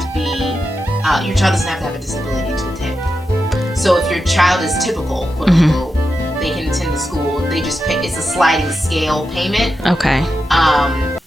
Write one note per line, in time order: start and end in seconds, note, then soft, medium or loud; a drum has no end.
0.00 0.14 D2 loud
0.07 0.19 G5 medium
0.14 0.38 E2 medium
0.14 0.33 E3 medium
0.14 0.33 B3 medium
0.14 0.33 D4 medium
0.14 0.33 G#4 medium
0.14 0.27 G#5 medium
0.25 0.33 B5 loud
0.32 0.42 G#5 medium
0.38 0.61 F2 loud
0.38 0.49 E3 medium
0.38 0.50 B3 medium
0.38 0.50 D4 loud
0.38 0.50 G#4 loud
0.38 0.56 G5 medium
0.51 0.62 B3 medium
0.51 0.62 D4 medium
0.51 0.62 G#4 medium
0.51 0.66 F5 loud
0.61 0.86 G2 loud
0.61 0.81 E3 medium
0.61 0.81 B3 medium
0.61 0.81 D4 medium
0.61 0.81 G#4 medium
0.61 0.79 E5 medium
0.77 0.88 G5 medium
0.87 1.10 G#2 loud
0.87 0.97 E3 medium
0.87 0.97 B3 medium
0.87 0.98 D4 loud
0.87 0.98 G#4 loud
0.87 1.01 B5 loud
1.02 1.12 G#5 medium
1.10 1.34 A2 medium
1.10 1.29 E3 medium
1.10 1.29 G3 medium
1.10 1.29 C4 medium
1.10 1.29 E4 medium
1.10 1.30 A4 medium
1.10 1.23 G5 medium
1.24 1.36 B4 medium
1.34 1.57 G2 loud
1.34 1.45 E3 loud
1.34 1.46 G3 medium
1.34 1.45 C4 loud
1.34 1.46 E4 loud
1.34 1.46 A4 loud
1.34 1.47 E5 medium
1.48 1.59 C4 medium
1.48 1.59 E4 medium
1.48 1.59 A4 medium
1.48 1.58 G5 medium
1.57 1.80 E2 loud
1.57 1.77 E3 medium
1.57 1.77 B3 medium
1.57 1.77 D4 medium
1.57 1.77 G#4 medium
1.57 1.67 G#5 loud
1.81 2.05 B1 loud
1.81 1.94 E3 loud
1.81 1.94 B3 loud
1.81 1.94 D4 loud
1.81 1.94 G#4 loud
2.07 2.30 A1 medium
2.07 2.26 E3 medium
2.07 2.26 G3 medium
2.07 2.26 C4 medium
2.07 2.26 E4 medium
2.07 2.26 A4 medium
2.11 2.22 A4 medium
2.11 2.24 D5 medium
2.24 2.45 C5 medium
2.24 2.48 E5 medium
2.30 2.54 G1 medium
2.30 2.42 E3 medium
2.30 2.42 G3 medium
2.30 2.42 C4 medium
2.30 2.42 E4 medium
2.30 2.43 A4 medium
2.45 2.56 C4 soft
2.45 2.56 E4 medium
2.45 2.55 A4 medium
2.45 2.69 A4 medium
2.45 2.69 D5 medium
2.54 2.78 A1 medium
2.54 2.74 E3 medium
2.54 2.74 G3 medium
2.54 2.74 C4 medium
2.54 2.74 E4 medium
2.54 2.74 A4 medium
2.79 3.03 C2 medium
2.79 2.90 E3 medium
2.79 2.90 G3 medium
2.79 2.90 C4 medium
2.79 2.90 E4 medium
2.79 2.90 A4 medium
2.79 2.94 A4 medium
2.79 2.94 C5 medium
2.96 3.17 G4 medium
2.96 3.18 B4 medium
3.04 3.28 E2 medium
3.04 3.22 E3 medium
3.04 3.22 G3 medium
3.04 3.22 C4 medium
3.04 3.22 E4 medium
3.04 3.23 A4 medium
3.29 3.51 G2 medium
3.29 3.39 E3 medium
3.29 3.39 G3 medium
3.29 3.39 C4 medium
3.29 3.51 E4 medium
3.29 3.39 E4 medium
3.29 3.54 A4 medium
3.29 3.39 A4 medium
3.42 3.52 C4 soft
3.42 3.52 E4 medium
3.42 3.52 A4 medium
3.52 3.75 A2 medium
3.52 3.70 E3 medium
3.52 3.70 G3 medium
3.52 3.70 C4 medium
3.52 3.70 E4 medium
3.52 3.75 A4 medium
3.52 3.71 A4 medium
3.52 3.75 C5 medium
3.75 3.99 F2 medium
3.75 3.86 E3 medium
3.75 3.86 G3 medium
3.75 3.87 C4 medium
3.75 3.87 E4 medium
3.75 3.87 A4 medium
3.90 4.13 A4 medium
3.90 4.12 D5 loud
4.01 4.24 E2 medium
4.01 4.19 E3 medium
4.01 4.19 G3 medium
4.01 4.19 C4 medium
4.01 4.19 E4 medium
4.01 4.19 A4 medium
4.24 4.48 F2 loud
4.24 4.35 E3 medium
4.24 4.35 G3 medium
4.24 4.35 C4 medium
4.24 4.35 E4 medium
4.24 4.35 A4 medium
4.24 4.37 C5 medium
4.24 4.39 E5 loud
4.38 4.49 C4 medium
4.38 4.49 E4 medium
4.38 4.49 A4 medium
4.38 4.48 D5 medium
4.38 4.50 F5 medium
4.49 4.71 G2 medium
4.49 4.67 E3 medium
4.49 4.67 G3 medium
4.49 4.67 C4 medium
4.49 4.67 E4 medium
4.49 4.68 A4 medium
4.49 4.85 E5 medium
4.49 4.85 G5 loud
4.72 4.96 E2 medium
4.72 4.84 E3 medium
4.72 4.84 G3 medium
4.72 4.84 C4 medium
4.72 4.84 E4 medium
4.72 4.84 A4 medium
4.96 5.20 C2 medium
4.96 5.15 E3 medium
4.96 5.16 G3 medium
4.96 5.15 C4 medium
4.96 5.16 E4 medium
4.96 5.16 A4 medium
5.21 5.45 B1 medium
5.21 5.31 E3 medium
5.21 5.31 G3 medium
5.21 5.31 C4 medium
5.21 5.32 E4 medium
5.21 5.32 A4 medium
5.36 5.45 C4 medium
5.36 5.45 E4 medium
5.36 5.45 A4 medium
5.45 5.69 A1 medium
5.45 5.63 E3 medium
5.45 5.63 G3 medium
5.45 5.63 C4 medium
5.45 5.64 E4 medium
5.45 5.64 A4 medium
5.69 5.82 C2 medium
5.69 5.79 E3 medium
5.69 5.79 G3 medium
5.69 5.80 C4 medium
5.69 5.80 E4 medium
5.69 5.80 A4 medium
5.84 muted upright bass stroke soft
5.93 6.17 D2 medium
5.93 6.12 D3 medium
5.93 6.12 F3 medium
5.93 6.12 C4 medium
5.93 6.12 D4 medium
5.93 6.12 A4 medium
5.93 6.07 A4 medium
5.93 6.07 D5 medium
6.10 6.31 C5 medium
6.10 6.33 E5 medium
6.17 6.41 B1 medium
6.17 6.28 D3 medium
6.17 6.28 F3 medium
6.17 6.29 C4 medium
6.17 6.29 D4 medium
6.17 6.29 A4 medium
6.31 6.42 C4 soft
6.31 6.42 D4 soft
6.31 6.41 A4 medium
6.31 6.55 A4 medium
6.31 6.55 D5 medium
6.42 6.65 A1 medium
6.42 6.60 D3 medium
6.42 6.60 F3 medium
6.42 6.60 C4 medium
6.42 6.60 D4 medium
6.42 6.61 A4 medium
6.66 6.88 C2 medium
6.66 6.76 D3 medium
6.66 6.76 F3 medium
6.66 6.76 C4 medium
6.66 6.76 D4 medium
6.66 6.77 A4 loud
6.66 6.75 A4 medium
6.66 6.74 C5 medium
6.82 7.03 F4 medium
6.82 7.04 B4 medium
6.89 7.13 D2 medium
6.89 7.08 D3 medium
6.89 7.08 F3 medium
6.89 7.08 C4 medium
6.89 7.09 D4 medium
6.89 7.09 A4 medium
7.13 7.37 E2 loud
7.13 7.24 D3 medium
7.13 7.25 F3 medium
7.13 7.25 C4 medium
7.13 7.25 D4 medium
7.13 7.25 A4 medium
7.18 7.39 F4 medium
7.18 7.41 A4 medium
7.27 7.38 C4 soft
7.27 7.38 D4 medium
7.27 7.38 A4 medium
7.38 7.60 F2 medium
7.38 7.56 D3 medium
7.38 7.57 F3 medium
7.38 7.57 C4 medium
7.38 7.57 D4 medium
7.38 7.57 A4 medium
7.38 7.61 A4 medium
7.42 7.63 C5 medium
7.61 7.74 G2 medium
7.61 7.73 D3 loud
7.61 7.73 F3 medium
7.61 7.73 C4 medium
7.61 7.73 D4 loud
7.61 7.73 A4 loud
7.76 8.00 A4 medium
7.76 muted upright bass stroke soft
7.80 8.01 D5 loud
7.86 8.08 A2 medium
7.86 8.05 E3 medium
7.86 8.05 G3 medium
7.86 8.06 C4 medium
7.86 8.06 E4 medium
7.86 8.06 A4 medium
8.09 8.33 F2 medium
8.09 8.21 E3 medium
8.09 8.22 G3 medium
8.09 8.22 C4 medium
8.09 8.22 E4 medium
8.13 8.22 A4 medium
8.13 8.25 C5 medium
8.13 8.25 E5 loud
8.24 8.34 C4 medium
8.24 8.35 E4 medium
8.24 8.35 A4 medium
8.24 8.35 D5 medium
8.24 8.37 F5 medium
8.35 8.58 E2 medium
8.35 8.53 E3 medium
8.35 8.53 G3 medium
8.35 8.53 C4 medium
8.35 8.54 E4 medium
8.35 8.53 A4 medium
8.35 8.71 E5 medium
8.35 8.72 G5 loud
8.58 8.82 G2 medium
8.58 8.70 E3 medium
8.58 8.70 G3 medium
8.58 8.70 C4 medium
8.58 8.70 E4 medium
8.58 8.70 A4 medium
8.82 9.06 E2 medium
8.82 9.01 E3 medium
8.82 9.02 G3 medium
8.82 9.02 C4 medium
8.82 9.02 E4 medium
8.82 9.02 A4 medium
9.07 9.31 C2 medium
9.07 9.18 E3 medium
9.07 9.18 G3 medium
9.07 9.18 C4 medium
9.07 9.18 E4 loud
9.07 9.18 A4 medium
9.22 9.32 C4 medium
9.22 9.32 E4 medium
9.22 9.32 A4 medium
9.32 9.55 A1 medium
9.32 9.50 E3 medium
9.32 9.50 G3 medium
9.32 9.50 C4 medium
9.32 9.51 E4 medium
9.32 9.51 A4 medium
9.56 9.79 G1 medium
9.56 9.67 E3 medium
9.56 9.67 G3 medium
9.56 9.67 C4 medium
9.56 9.67 E4 medium
9.56 9.67 A4 medium
9.79 9.92 F1 medium
9.79 9.98 F3 medium
9.79 9.98 C4 medium
9.79 9.99 E4 medium
9.79 9.93 F4 medium
9.79 9.99 A4 medium
9.79 9.94 B4 medium
9.93 10.16 A4 medium
9.93 10.19 C5 medium
9.93 muted upright bass stroke soft
10.03 10.26 G1 medium
10.03 10.15 F3 medium
10.03 10.15 C4 medium
10.03 10.15 E4 medium
10.03 10.15 A4 medium
10.17 10.28 C4 medium
10.17 10.28 E4 medium
10.17 10.40 F4 medium
10.17 10.28 A4 medium
10.17 10.40 A4 medium
10.26 10.50 A1 medium
10.26 10.46 F3 medium
10.26 10.47 C4 medium
10.26 10.47 E4 medium
10.30 10.47 A4 medium
10.51 10.75 B1 medium
10.51 10.63 F3 medium
10.51 10.63 C4 medium
10.51 10.63 E4 medium
10.51 10.65 F4 medium
10.51 10.63 A4 medium
10.51 10.67 B4 medium
10.66 11.11 A4 medium
10.66 11.16 C5 loud
10.76 10.99 C2 medium
10.76 10.95 F3 medium
10.76 10.95 C4 medium
10.76 10.95 E4 medium
10.76 10.95 A4 medium
11.00 11.18 E2 loud
11.00 11.11 F3 medium
11.00 11.11 C4 medium
11.00 11.11 E4 medium
11.00 11.11 A4 medium
11.12 11.18 A4 medium
11.12 11.18 C5 medium